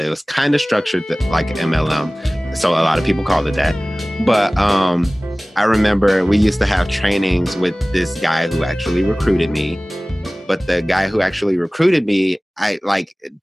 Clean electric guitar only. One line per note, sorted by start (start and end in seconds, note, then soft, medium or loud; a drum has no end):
1.54 1.71 C4 medium
1.54 1.71 G4 medium
1.54 1.71 B4 medium
1.54 1.71 E5 medium
1.90 2.06 C4 medium
1.90 2.06 G4 medium
1.90 2.06 B4 medium
1.90 2.06 E5 medium
2.25 muted clean electric guitar stroke soft
2.43 2.55 C4 soft
2.43 2.55 G4 soft
2.43 2.54 B4 soft
2.43 2.54 E5 soft
2.60 muted clean electric guitar stroke soft
2.79 muted clean electric guitar stroke soft
2.94 3.15 C4 medium
2.94 3.13 G4 medium
2.94 3.12 B4 medium
2.94 3.12 E5 medium
3.13 muted clean electric guitar stroke soft
3.30 muted clean electric guitar stroke soft
3.48 3.62 C4 medium
3.48 3.62 G4 medium
3.48 3.61 B4 medium
3.48 3.61 E5 medium
3.83 muted clean electric guitar stroke soft
4.34 4.49 F4 medium
4.34 4.50 G4 medium
4.34 4.50 C5 medium
4.34 4.50 E5 medium
4.69 4.84 F4 medium
4.69 4.85 G4 medium
4.69 4.85 C5 medium
4.69 4.85 E5 medium
5.04 muted clean electric guitar stroke soft
5.22 5.33 F4 soft
5.22 5.33 G4 soft
5.22 5.33 C5 soft
5.22 5.33 E5 soft
5.38 muted clean electric guitar stroke soft
5.57 muted clean electric guitar stroke soft
5.72 5.88 F4 medium
5.72 5.89 G4 medium
5.72 5.89 C5 medium
5.72 5.89 E5 medium
5.91 muted clean electric guitar stroke soft
6.08 muted clean electric guitar stroke soft
6.26 6.40 F4 medium
6.26 6.40 G4 medium
6.26 6.40 C5 medium
6.26 6.39 E5 medium
6.42 muted clean electric guitar stroke soft
6.61 muted clean electric guitar stroke soft
7.12 7.28 E4 medium
7.12 7.28 G4 medium
7.12 7.28 B4 medium
7.12 7.28 E5 medium
7.46 7.62 E4 medium
7.46 7.63 G4 soft
7.46 7.63 B4 medium
7.46 7.63 E5 medium
7.81 muted clean electric guitar stroke soft
7.99 8.11 E4 soft
7.99 8.11 G4 soft
7.99 8.11 B4 soft
7.99 8.10 E5 soft
8.16 muted clean electric guitar stroke soft
8.34 muted clean electric guitar stroke soft
8.51 8.67 E4 medium
8.51 8.67 G4 medium
8.51 8.67 B4 medium
8.51 8.67 E5 medium
8.86 muted clean electric guitar stroke soft
9.04 9.18 E4 soft
9.04 9.18 G4 medium
9.04 9.18 B4 medium
9.04 9.18 E5 medium
9.21 muted clean electric guitar stroke soft
9.39 muted clean electric guitar stroke soft
9.90 10.06 F4 medium
9.90 10.06 G4 medium
9.90 10.06 C5 medium
9.90 10.07 E5 medium
10.24 10.40 F4 medium
10.24 10.41 G4 medium
10.24 10.41 C5 medium
10.24 10.41 E5 medium
10.60 muted clean electric guitar stroke soft
10.79 10.90 F4 soft
10.79 10.90 G4 soft
10.79 10.90 C5 soft
10.79 10.90 E5 medium
10.95 muted clean electric guitar stroke soft
11.14 muted clean electric guitar stroke soft
11.30 11.45 C4 medium
11.30 11.46 F4 medium
11.30 11.46 A4 medium
11.30 11.46 D5 medium
11.65 muted clean electric guitar stroke soft
11.84 11.98 C4 medium
11.84 11.97 F4 medium
11.84 11.97 A4 medium
11.84 11.97 D5 medium
12.00 muted clean electric guitar stroke soft
12.19 muted clean electric guitar stroke soft